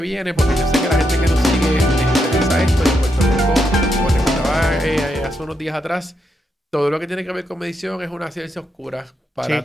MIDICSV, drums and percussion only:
0, 0, Header, 1, 2, 480
1, 0, Start_track
1, 0, Key_signature, 1, "minor"
1, 0, Tempo, 352941
1, 528, Time_signature, 4, 2, 24, 8
1, 11087, End_track
2, 0, Start_track
2, 0, Title_t, "Drums"
2, 528, Note_on_c, 9, 42, 86
2, 529, Note_on_c, 9, 36, 118
2, 648, Note_on_c, 9, 38, 55
2, 664, Note_off_c, 9, 42, 0
2, 665, Note_off_c, 9, 36, 0
2, 766, Note_on_c, 9, 42, 68
2, 769, Note_off_c, 9, 42, 0
2, 769, Note_on_c, 9, 42, 70
2, 784, Note_off_c, 9, 38, 0
2, 905, Note_off_c, 9, 42, 0
2, 1005, Note_on_c, 9, 42, 87
2, 1010, Note_off_c, 9, 42, 0
2, 1010, Note_on_c, 9, 38, 121
2, 1010, Note_on_c, 9, 42, 99
2, 1012, Note_off_c, 9, 38, 0
2, 1012, Note_on_c, 9, 38, 122
2, 1129, Note_off_c, 9, 42, 0
2, 1129, Note_on_c, 9, 40, 38
2, 1129, Note_on_c, 9, 42, 38
2, 1133, Note_off_c, 9, 38, 0
2, 1133, Note_on_c, 9, 38, 41
2, 1237, Note_off_c, 9, 42, 0
2, 1237, Note_on_c, 9, 42, 68
2, 1247, Note_off_c, 9, 42, 0
2, 1247, Note_on_c, 9, 42, 68
2, 1248, Note_on_c, 9, 36, 62
2, 1265, Note_off_c, 9, 40, 0
2, 1269, Note_off_c, 9, 38, 0
2, 1369, Note_on_c, 9, 40, 52
2, 1373, Note_off_c, 9, 42, 0
2, 1373, Note_on_c, 9, 42, 47
2, 1384, Note_off_c, 9, 36, 0
2, 1488, Note_off_c, 9, 42, 0
2, 1488, Note_on_c, 9, 42, 96
2, 1497, Note_off_c, 9, 42, 0
2, 1497, Note_on_c, 9, 42, 91
2, 1505, Note_off_c, 9, 40, 0
2, 1633, Note_off_c, 9, 42, 0
2, 1722, Note_on_c, 9, 42, 73
2, 1728, Note_off_c, 9, 42, 0
2, 1728, Note_on_c, 9, 36, 107
2, 1728, Note_on_c, 9, 42, 69
2, 1850, Note_off_c, 9, 42, 0
2, 1850, Note_on_c, 9, 42, 41
2, 1852, Note_on_c, 9, 38, 45
2, 1864, Note_off_c, 9, 36, 0
2, 1967, Note_off_c, 9, 42, 0
2, 1967, Note_on_c, 9, 42, 93
2, 1968, Note_off_c, 9, 38, 0
2, 1968, Note_on_c, 9, 38, 112
2, 1970, Note_off_c, 9, 38, 0
2, 1970, Note_off_c, 9, 42, 0
2, 1970, Note_on_c, 9, 38, 116
2, 1970, Note_on_c, 9, 42, 97
2, 2089, Note_off_c, 9, 42, 0
2, 2089, Note_on_c, 9, 40, 49
2, 2089, Note_on_c, 9, 42, 40
2, 2106, Note_off_c, 9, 38, 0
2, 2208, Note_off_c, 9, 40, 0
2, 2208, Note_off_c, 9, 42, 0
2, 2208, Note_on_c, 9, 38, 49
2, 2208, Note_on_c, 9, 40, 38
2, 2208, Note_on_c, 9, 42, 68
2, 2210, Note_off_c, 9, 42, 0
2, 2210, Note_on_c, 9, 42, 76
2, 2344, Note_off_c, 9, 38, 0
2, 2344, Note_off_c, 9, 40, 0
2, 2346, Note_off_c, 9, 42, 0
2, 2447, Note_on_c, 9, 36, 125
2, 2447, Note_on_c, 9, 42, 93
2, 2450, Note_off_c, 9, 42, 0
2, 2450, Note_on_c, 9, 42, 95
2, 2569, Note_on_c, 9, 38, 39
2, 2583, Note_off_c, 9, 36, 0
2, 2586, Note_off_c, 9, 42, 0
2, 2687, Note_on_c, 9, 42, 67
2, 2689, Note_off_c, 9, 42, 0
2, 2689, Note_on_c, 9, 42, 70
2, 2705, Note_off_c, 9, 38, 0
2, 2808, Note_on_c, 9, 38, 46
2, 2825, Note_off_c, 9, 42, 0
2, 2927, Note_off_c, 9, 38, 0
2, 2927, Note_on_c, 9, 38, 124
2, 2927, Note_on_c, 9, 42, 96
2, 2928, Note_off_c, 9, 38, 0
2, 2928, Note_on_c, 9, 38, 112
2, 2931, Note_off_c, 9, 42, 0
2, 2931, Note_on_c, 9, 42, 96
2, 3047, Note_off_c, 9, 42, 0
2, 3047, Note_on_c, 9, 40, 40
2, 3047, Note_on_c, 9, 42, 38
2, 3064, Note_off_c, 9, 38, 0
2, 3163, Note_off_c, 9, 42, 0
2, 3163, Note_on_c, 9, 42, 66
2, 3166, Note_off_c, 9, 42, 0
2, 3166, Note_on_c, 9, 42, 74
2, 3167, Note_on_c, 9, 36, 65
2, 3183, Note_off_c, 9, 40, 0
2, 3285, Note_on_c, 9, 40, 52
2, 3302, Note_off_c, 9, 42, 0
2, 3303, Note_off_c, 9, 36, 0
2, 3403, Note_on_c, 9, 42, 92
2, 3405, Note_off_c, 9, 42, 0
2, 3405, Note_on_c, 9, 42, 90
2, 3421, Note_off_c, 9, 40, 0
2, 3525, Note_on_c, 9, 40, 38
2, 3541, Note_off_c, 9, 42, 0
2, 3645, Note_on_c, 9, 42, 66
2, 3647, Note_on_c, 9, 36, 110
2, 3653, Note_off_c, 9, 42, 0
2, 3653, Note_on_c, 9, 42, 76
2, 3661, Note_off_c, 9, 40, 0
2, 3765, Note_off_c, 9, 42, 0
2, 3765, Note_on_c, 9, 42, 39
2, 3770, Note_on_c, 9, 38, 45
2, 3783, Note_off_c, 9, 36, 0
2, 3884, Note_off_c, 9, 38, 0
2, 3884, Note_off_c, 9, 42, 0
2, 3884, Note_on_c, 9, 38, 125
2, 3884, Note_on_c, 9, 42, 98
2, 3885, Note_off_c, 9, 38, 0
2, 3885, Note_on_c, 9, 38, 120
2, 3888, Note_off_c, 9, 42, 0
2, 3888, Note_on_c, 9, 42, 95
2, 4008, Note_on_c, 9, 36, 68
2, 4021, Note_off_c, 9, 38, 0
2, 4024, Note_off_c, 9, 42, 0
2, 4124, Note_on_c, 9, 42, 69
2, 4126, Note_off_c, 9, 42, 0
2, 4126, Note_on_c, 9, 42, 72
2, 4144, Note_off_c, 9, 36, 0
2, 4252, Note_off_c, 9, 42, 0
2, 4252, Note_on_c, 9, 42, 44
2, 4365, Note_off_c, 9, 42, 0
2, 4365, Note_on_c, 9, 42, 91
2, 4366, Note_off_c, 9, 42, 0
2, 4366, Note_on_c, 9, 42, 91
2, 4367, Note_on_c, 9, 36, 127
2, 4495, Note_on_c, 9, 38, 52
2, 4502, Note_off_c, 9, 42, 0
2, 4503, Note_off_c, 9, 36, 0
2, 4606, Note_on_c, 9, 42, 65
2, 4613, Note_off_c, 9, 42, 0
2, 4613, Note_on_c, 9, 42, 66
2, 4631, Note_off_c, 9, 38, 0
2, 4749, Note_off_c, 9, 42, 0
2, 4836, Note_on_c, 9, 42, 84
2, 4842, Note_on_c, 9, 38, 114
2, 4846, Note_off_c, 9, 38, 0
2, 4846, Note_off_c, 9, 42, 0
2, 4846, Note_on_c, 9, 38, 127
2, 4846, Note_on_c, 9, 42, 93
2, 4966, Note_off_c, 9, 38, 0
2, 4966, Note_on_c, 9, 38, 43
2, 4968, Note_off_c, 9, 42, 0
2, 4968, Note_on_c, 9, 40, 38
2, 4968, Note_on_c, 9, 42, 37
2, 5086, Note_on_c, 9, 36, 64
2, 5087, Note_off_c, 9, 42, 0
2, 5087, Note_on_c, 9, 42, 63
2, 5088, Note_off_c, 9, 42, 0
2, 5088, Note_on_c, 9, 42, 71
2, 5102, Note_off_c, 9, 38, 0
2, 5104, Note_off_c, 9, 40, 0
2, 5203, Note_off_c, 9, 42, 0
2, 5203, Note_on_c, 9, 42, 47
2, 5209, Note_on_c, 9, 40, 51
2, 5222, Note_off_c, 9, 36, 0
2, 5327, Note_off_c, 9, 42, 0
2, 5327, Note_on_c, 9, 42, 92
2, 5331, Note_off_c, 9, 42, 0
2, 5331, Note_on_c, 9, 42, 94
2, 5345, Note_off_c, 9, 40, 0
2, 5467, Note_off_c, 9, 42, 0
2, 5561, Note_on_c, 9, 42, 72
2, 5566, Note_on_c, 9, 36, 117
2, 5567, Note_off_c, 9, 42, 0
2, 5567, Note_on_c, 9, 42, 65
2, 5690, Note_on_c, 9, 38, 46
2, 5691, Note_off_c, 9, 42, 0
2, 5691, Note_on_c, 9, 42, 37
2, 5702, Note_off_c, 9, 36, 0
2, 5799, Note_off_c, 9, 38, 0
2, 5799, Note_on_c, 9, 38, 127
2, 5802, Note_off_c, 9, 42, 0
2, 5802, Note_on_c, 9, 42, 83
2, 5809, Note_off_c, 9, 38, 0
2, 5809, Note_off_c, 9, 42, 0
2, 5809, Note_on_c, 9, 38, 126
2, 5809, Note_on_c, 9, 42, 94
2, 5932, Note_on_c, 9, 40, 50
2, 5933, Note_off_c, 9, 42, 0
2, 5933, Note_on_c, 9, 42, 45
2, 5945, Note_off_c, 9, 38, 0
2, 6046, Note_on_c, 9, 38, 100
2, 6049, Note_off_c, 9, 40, 0
2, 6049, Note_off_c, 9, 42, 0
2, 6049, Note_on_c, 9, 40, 37
2, 6049, Note_on_c, 9, 42, 66
2, 6053, Note_off_c, 9, 42, 0
2, 6053, Note_on_c, 9, 42, 75
2, 6166, Note_off_c, 9, 38, 0
2, 6166, Note_off_c, 9, 42, 0
2, 6166, Note_on_c, 9, 38, 100
2, 6166, Note_on_c, 9, 42, 74
2, 6185, Note_off_c, 9, 40, 0
2, 6286, Note_on_c, 9, 36, 127
2, 6288, Note_off_c, 9, 42, 0
2, 6288, Note_on_c, 9, 42, 89
2, 6302, Note_off_c, 9, 38, 0
2, 6410, Note_on_c, 9, 38, 38
2, 6422, Note_off_c, 9, 36, 0
2, 6424, Note_off_c, 9, 42, 0
2, 6529, Note_on_c, 9, 42, 68
2, 6546, Note_off_c, 9, 38, 0
2, 6648, Note_on_c, 9, 38, 44
2, 6665, Note_off_c, 9, 42, 0
2, 6762, Note_off_c, 9, 38, 0
2, 6762, Note_on_c, 9, 38, 120
2, 6764, Note_on_c, 9, 42, 84
2, 6770, Note_off_c, 9, 38, 0
2, 6770, Note_off_c, 9, 42, 0
2, 6770, Note_on_c, 9, 38, 126
2, 6770, Note_on_c, 9, 42, 86
2, 6892, Note_off_c, 9, 42, 0
2, 6892, Note_on_c, 9, 40, 36
2, 6892, Note_on_c, 9, 42, 36
2, 6906, Note_off_c, 9, 38, 0
2, 7001, Note_off_c, 9, 42, 0
2, 7001, Note_on_c, 9, 42, 65
2, 7007, Note_on_c, 9, 36, 64
2, 7010, Note_off_c, 9, 42, 0
2, 7010, Note_on_c, 9, 42, 61
2, 7028, Note_off_c, 9, 40, 0
2, 7130, Note_on_c, 9, 40, 50
2, 7143, Note_off_c, 9, 36, 0
2, 7146, Note_off_c, 9, 42, 0
2, 7245, Note_on_c, 9, 42, 89
2, 7250, Note_off_c, 9, 42, 0
2, 7250, Note_on_c, 9, 42, 93
2, 7266, Note_off_c, 9, 40, 0
2, 7369, Note_off_c, 9, 42, 0
2, 7369, Note_on_c, 9, 40, 37
2, 7369, Note_on_c, 9, 42, 37
2, 7487, Note_off_c, 9, 42, 0
2, 7487, Note_on_c, 9, 42, 64
2, 7488, Note_on_c, 9, 36, 109
2, 7489, Note_off_c, 9, 42, 0
2, 7489, Note_on_c, 9, 42, 75
2, 7505, Note_off_c, 9, 40, 0
2, 7609, Note_off_c, 9, 42, 0
2, 7609, Note_on_c, 9, 42, 36
2, 7613, Note_on_c, 9, 38, 39
2, 7624, Note_off_c, 9, 36, 0
2, 7728, Note_off_c, 9, 38, 0
2, 7728, Note_off_c, 9, 42, 0
2, 7728, Note_on_c, 9, 38, 127
2, 7728, Note_on_c, 9, 42, 90
2, 7729, Note_off_c, 9, 38, 0
2, 7729, Note_on_c, 9, 38, 127
2, 7848, Note_on_c, 9, 36, 65
2, 7864, Note_off_c, 9, 42, 0
2, 7865, Note_off_c, 9, 38, 0
2, 7969, Note_on_c, 9, 42, 63
2, 7974, Note_off_c, 9, 42, 0
2, 7974, Note_on_c, 9, 42, 68
2, 7984, Note_off_c, 9, 36, 0
2, 8089, Note_off_c, 9, 42, 0
2, 8089, Note_on_c, 9, 42, 47
2, 8225, Note_off_c, 9, 42, 0
2, 11087, End_track
0, 0, End_of_file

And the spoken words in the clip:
viene, porque yo sé que la gente que nos sigue les interesa esto y en Puerto Rico, como te contaba eh, hace unos días atrás, todo lo que tiene que ver con medición es una ciencia oscura para Sí.